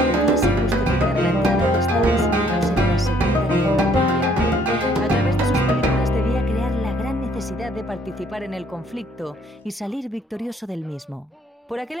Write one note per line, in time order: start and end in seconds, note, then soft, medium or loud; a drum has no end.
0.00 0.37 D2 loud
0.00 0.12 C3 medium
0.00 0.22 G#3 loud
0.00 0.11 C4 loud
0.13 0.42 D3 medium
0.13 0.38 G#3 medium
0.13 0.41 D4 loud
0.13 0.38 G#4 medium
0.13 0.38 G#5 medium
0.13 high conga soft
0.13 high timbale medium
0.13 low agogo medium
0.28 high conga loud
0.28 high timbale medium
0.28 low agogo medium
0.42 0.83 G1 medium
0.42 0.67 F3 medium
0.42 0.66 G3 medium
0.42 0.67 F4 medium
0.42 0.67 F5 medium
0.42 low conga medium
0.42 low timbale medium
0.42 low agogo loud
0.42 claves medium
0.57 high conga soft
0.57 low timbale medium
0.72 0.96 B3 medium
0.72 0.96 B4 medium
0.72 0.96 B5 medium
0.72 high conga soft
0.72 low timbale loud
0.72 low agogo medium
0.86 1.54 C2 medium
0.86 1.02 F3 medium
0.86 high conga medium
0.86 low agogo loud
0.86 claves medium
1.01 1.13 D#4 medium
1.01 1.13 D#5 medium
1.01 1.14 D#6 medium
1.01 high conga medium
1.01 low timbale loud
1.15 1.39 D#3 medium
1.15 1.39 F3 medium
1.15 1.31 F3 medium
1.15 1.40 D#4 medium
1.15 1.30 F4 medium
1.15 1.40 D#5 medium
1.15 high conga soft
1.31 1.59 G2 medium
1.31 1.59 G3 loud
1.31 high conga soft
1.45 1.69 G3 medium
1.45 1.69 G4 medium
1.45 1.69 G5 medium
1.45 high conga loud
1.45 low timbale medium
1.45 low agogo loud
1.45 claves medium
1.59 2.00 F2 loud
1.59 1.88 C3 loud
1.59 1.83 D#3 medium
1.59 1.88 C4 loud
1.74 1.86 F4 medium
1.74 1.87 F5 medium
1.74 1.87 F6 medium
1.74 high conga soft
1.74 low agogo medium
1.88 2.18 A#2 medium
1.88 2.13 G#3 medium
1.88 2.18 A#3 loud
1.88 2.13 G#4 medium
1.88 2.13 G#5 medium
1.88 high conga soft
1.88 low agogo loud
1.88 claves medium
2.03 2.71 D2 medium
2.03 2.20 F3 medium
2.03 high conga medium
2.03 low timbale medium
2.03 low agogo medium
2.18 2.47 G#2 medium
2.18 2.46 G#3 loud
2.18 2.42 F4 medium
2.18 2.43 F5 medium
2.18 2.43 F6 medium
2.18 high conga medium
2.32 2.56 G#3 loud
2.32 high conga soft
2.32 low agogo loud
2.32 claves medium
2.47 2.75 F3 medium
2.47 2.71 G#3 medium
2.47 2.76 F4 medium
2.47 2.72 G#4 medium
2.47 2.72 G#5 medium
2.47 high conga soft
2.47 low agogo medium
2.62 high conga loud
2.62 low timbale medium
2.62 low agogo medium
2.76 3.17 G1 loud
2.76 3.00 F3 medium
2.76 3.00 G3 medium
2.76 3.01 F4 medium
2.76 3.01 F5 medium
2.76 low conga medium
2.76 low agogo loud
2.76 claves medium
2.92 high conga soft
3.05 3.30 B3 medium
3.05 3.30 B4 medium
3.05 3.30 B5 medium
3.05 high conga soft
3.05 low agogo medium
3.20 3.88 C2 loud
3.20 3.36 F3 medium
3.20 high conga medium
3.20 low timbale loud
3.20 low agogo loud
3.20 claves medium
3.35 3.47 D#4 medium
3.35 3.47 D#5 medium
3.35 3.47 D#6 medium
3.35 high conga medium
3.49 3.73 D#3 medium
3.49 3.73 F3 medium
3.49 3.57 F3 loud
3.49 3.73 D#4 medium
3.49 3.58 F4 medium
3.49 3.74 D#5 medium
3.49 high conga soft
3.64 3.92 G2 medium
3.64 3.92 G3 loud
3.64 high conga soft
3.78 4.03 G3 medium
3.78 4.03 G4 medium
3.78 4.03 G5 medium
3.78 high conga loud
3.78 low timbale medium
3.78 low agogo loud
3.78 claves medium
3.94 4.35 F2 loud
3.94 4.22 C3 medium
3.94 4.17 D#3 medium
3.94 4.21 C4 loud
4.08 4.20 F4 medium
4.08 4.21 F5 medium
4.08 4.21 F6 medium
4.08 high conga soft
4.08 low agogo medium
4.22 4.31 C3 medium
4.22 4.47 G#3 medium
4.22 4.29 C4 loud
4.22 4.47 G#4 medium
4.22 4.47 G#5 medium
4.22 high conga soft
4.22 low agogo loud
4.22 claves medium
4.37 5.05 D2 loud
4.37 4.52 A#2 medium
4.37 4.53 F3 medium
4.37 4.51 A#3 loud
4.37 high conga medium
4.37 low timbale medium
4.37 low agogo loud
4.52 4.60 G#2 medium
4.52 4.59 G#3 medium
4.52 4.76 F4 medium
4.52 4.76 F5 medium
4.52 4.77 F6 medium
4.52 high conga medium
4.66 4.75 A#2 medium
4.66 4.90 G#3 medium
4.66 4.74 A#3 loud
4.66 high conga soft
4.66 low agogo loud
4.66 claves medium
4.81 5.10 C3 medium
4.81 5.05 G#3 medium
4.81 5.09 C4 loud
4.81 5.06 G#4 medium
4.81 5.06 G#5 medium
4.81 high conga soft
4.81 low agogo medium
4.95 high conga loud
4.95 low timbale medium
4.95 low agogo medium
5.10 5.51 G1 loud
5.10 5.35 F3 medium
5.10 5.34 G3 medium
5.10 5.35 F4 medium
5.10 5.35 F5 medium
5.10 low conga medium
5.10 low agogo loud
5.10 claves medium
5.25 high conga soft
5.39 5.64 B3 medium
5.39 5.64 B4 medium
5.39 5.64 B5 medium
5.39 high conga soft
5.39 high timbale loud
5.39 low agogo medium
5.54 5.80 C2 medium
5.54 5.70 F3 medium
5.54 high conga medium
5.54 low agogo loud
5.54 claves medium
5.68 5.81 D#4 medium
5.68 5.81 D#5 medium
5.68 5.81 D#6 medium
5.68 high conga medium
5.68 low timbale medium
5.83 9.55 C2 medium
5.83 9.54 C3 medium
5.83 5.94 C3 medium
5.83 9.55 G3 medium
5.83 9.55 A#3 medium
5.83 9.55 C4 medium
5.83 9.55 D#4 medium
5.83 9.55 G4 loud
5.83 low conga loud
5.83 low timbale loud
5.83 claves loud